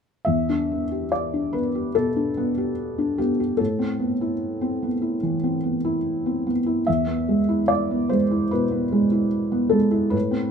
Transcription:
0.25 E2 E5
0.49 D4
0.72 B3
0.92 G4
1.12 D5
1.34 D4
1.53 B3 B4
1.75 G4
1.95 B2 A4
2.16 D4
2.37 B3
2.58 G4
2.98 D4
3.18 B3 G4
3.40 G4
3.57 A2 A4
3.79 C4
4.00 B3
4.21 E4
4.61 C4
4.83 B3
5.02 E4
5.23 E3
5.44 C4
5.63 B3
5.85 E4
6.26 C4
6.47 B3
6.66 E4
6.87 E2 E5
7.07 B3
7.29 G#3
7.49 E4
7.68 D5
7.91 B3
8.09 G#3 C5
8.31 E4
8.51 B2 B4
8.71 B3
8.92 G#3
9.11 E4
9.52 B3
9.70 G#3 A4
9.91 E4
10.10 A2 B4
10.31 C4

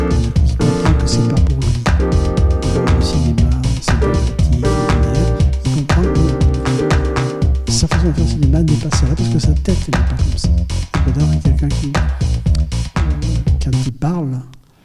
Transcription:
0.00 F3 A#3 C4 D4 A4
0.10 A#2, kick, open hi-hat
0.24 closed hi-hat
0.36 A#1, kick, closed hi-hat
0.49 closed hi-hat
0.59 A#2 F3 A#3 C4 D4 A4, open hi-hat
0.74 muted fingered electric bass stroke
0.86 A#1, kick, clap, closed hi-hat
1.00 closed hi-hat
1.12 A#2, open hi-hat
1.25 closed hi-hat
1.37 F2, kick, closed hi-hat
1.50 closed hi-hat
1.62 F1, open hi-hat
1.75 muted fingered electric bass stroke, closed hi-hat
1.87 F2, kick, clap, closed hi-hat
1.99 F3 A#3 C4 D#4 G4, closed hi-hat
2.12 F1, kick, open hi-hat
2.25 closed hi-hat
2.37 F2, kick, closed hi-hat
2.51 closed hi-hat
2.62 F1, open hi-hat
2.75 F3 A#3 C4 D#4 G4, closed hi-hat
2.88 F2, kick, clap, closed hi-hat
3.01 closed hi-hat
3.13 D#2, open hi-hat
3.26 closed hi-hat
3.38 D#2, kick, closed hi-hat
3.52 closed hi-hat
3.64 A#1, open hi-hat
3.77 muted fingered electric bass stroke, closed hi-hat
3.88 D#2, kick, clap, closed hi-hat
4.01 D#3 G3 A#3 D4 G4, closed hi-hat
4.13 A#1, kick, open hi-hat
4.27 closed hi-hat
4.39 D#2, kick, closed hi-hat
4.53 closed hi-hat
4.62 A#1 D#3 G3 A#3 D4 G4, open hi-hat
4.89 D#2, kick, clap, closed hi-hat
5.03 closed hi-hat
5.15 A#1, open hi-hat
5.28 closed hi-hat
5.40 C2, kick, closed hi-hat
5.53 closed hi-hat
5.65 C3, open hi-hat
5.78 muted fingered electric bass stroke, closed hi-hat
5.90 C2, kick, clap, closed hi-hat
6.02 D#3 A#3 C4 D4 G4, closed hi-hat
6.15 C3, kick, open hi-hat
6.29 closed hi-hat
6.41 C2, kick, closed hi-hat
6.54 closed hi-hat
6.66 C3, clap, open hi-hat
6.78 D#3 A#3 C4 D4 G4, muted fingered electric bass stroke, closed hi-hat
6.91 C2, kick, clap, closed hi-hat
7.05 closed hi-hat
7.17 C3, clap, open hi-hat
7.30 closed hi-hat
7.42 A#1, kick, closed hi-hat
7.55 closed hi-hat
7.67 A#2, open hi-hat
7.80 muted fingered electric bass stroke, closed hi-hat
7.92 A#1, kick, clap, closed hi-hat
8.06 closed hi-hat
8.17 A#2, kick, open hi-hat
8.31 closed hi-hat
8.43 A#1, kick, closed hi-hat
8.56 closed hi-hat
8.68 A#2, open hi-hat
8.81 muted fingered electric bass stroke, closed hi-hat
8.93 A#1, kick, clap, closed hi-hat
9.06 closed hi-hat
9.18 A#2, open hi-hat
9.31 closed hi-hat
9.43 F2, kick, closed hi-hat
9.56 closed hi-hat
9.69 F1, open hi-hat
9.82 closed hi-hat
9.94 F2, kick, clap, closed hi-hat
10.07 closed hi-hat
10.19 F1, kick, open hi-hat
10.32 closed hi-hat
10.44 F2, kick, closed hi-hat
10.58 closed hi-hat
10.69 F1, open hi-hat
10.82 muted fingered electric bass stroke, closed hi-hat
10.95 F2, kick, clap, closed hi-hat
11.08 closed hi-hat
11.20 D#2, open hi-hat
11.33 closed hi-hat
11.45 D#2, kick, closed hi-hat
11.59 closed hi-hat
11.70 A#1, open hi-hat
11.84 closed hi-hat
11.95 D#2, kick, clap, closed hi-hat
12.09 closed hi-hat
12.21 A#1, kick, open hi-hat
12.34 closed hi-hat
12.46 D#2, kick, closed hi-hat
12.60 closed hi-hat
12.72 A#1, open hi-hat
12.85 muted fingered electric bass stroke, closed hi-hat
12.96 D#2, kick, clap, closed hi-hat
13.10 closed hi-hat
13.22 A#1, open hi-hat
13.35 closed hi-hat
13.47 C2, kick, closed hi-hat
13.61 closed hi-hat
13.72 C3, open hi-hat
13.86 closed hi-hat

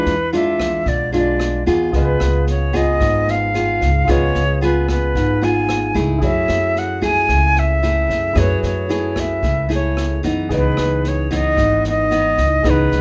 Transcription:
Already playing: E3 G#3 D4 F4 B4
0.06 E2, snare
0.33 G#3 D4 F4 E5, snare
0.59 kick, cross-stick, snare
0.86 B1 B2 D5, kick, snare
1.12 G#3 D4 F4 D5, snare
1.40 cross-stick, snare
1.66 E2 B3 F4 G#4, kick, snare
1.91 C#2 C#3 F4 G#4 B4, kick, snare
1.97 B4 D#5
2.20 C#2, cross-stick, snare
2.47 C#5, snare
2.73 B3 F4 G#4 D#5, kick, snare
3.00 G#1 G#2, kick, cross-stick, snare
3.28 F5, snare
3.54 B3 F4 G#4, snare
3.81 C#2, kick, snare
4.05 C#2 C#3 B3 F4 G#4, kick, cross-stick, snare
4.09 G#4 B4 C#5 D#5
4.35 C#2, snare
4.61 B3 F4 G#4 B4, snare
4.88 B4, kick, cross-stick, snare
5.15 G#1 G#2, kick, snare
5.41 B3 F4 G#4 G#5, snare
5.69 cross-stick, snare
5.94 C#2 A3 E4 G#4, kick, snare
6.18 F#2 F#3 E4 G#4, kick, snare
6.24 C#5 E5
6.48 F#2, cross-stick, snare
6.76 F#5, snare
7.01 A3 E4 G#4 G#5, kick, snare
7.29 C#2 C#3, kick, cross-stick, snare
7.56 E5, snare
7.83 A3 E4 G#4, snare
8.09 F#2, kick, snare
8.33 F#2 F#3 A3 E4 G#4, kick, cross-stick, snare
8.38 B4 C#5
8.63 F#2 C#5, snare
8.89 A3 E4 G#4, snare
9.16 E5, kick, cross-stick, snare
9.43 C#2 C#3, kick, snare
9.69 A3 E4 G#4, snare
9.75 C#5
9.97 cross-stick, snare
10.23 F#2 E3 B3 D#4, kick, snare
10.49 C#2 C#3 G#4 B4, kick, snare
10.53 B4 D#5
10.77 C#2, cross-stick, snare
11.04 snare
11.08 C#5
11.30 E3 B3 D#4, kick, snare
11.37 D#5
11.57 G#1 G#2, kick, cross-stick, snare
11.84 snare
11.89 D#5
12.11 E3 B3 D#4, snare
12.37 C#2, kick, snare
12.63 C#2 C#3 E3 B3 D#4 G#4 B4, kick, cross-stick, snare
12.67 B4 D#5
12.92 C#2, snare

